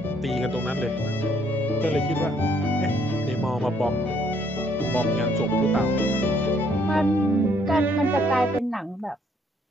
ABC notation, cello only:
X:1
M:2/4
L:1/16
Q:1/4=126
K:D
V:1 name="Cello" clef=bass
F,8 | C,8 | D,4 D,4 | D,4 F,2 E,2 |
F,8 | B,4 A,4 | [K:G] G,4 F,4 | G,4 A,2 G,2 |
D3 F E3 D |]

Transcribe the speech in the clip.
ตีกันตรงนั้นเลยก็เลยคิดว่าเอ๊ะ Namor มา bomb bomb งานจบหรือเปล่า มันกลายมันจะกลายเป็นหนังแบบ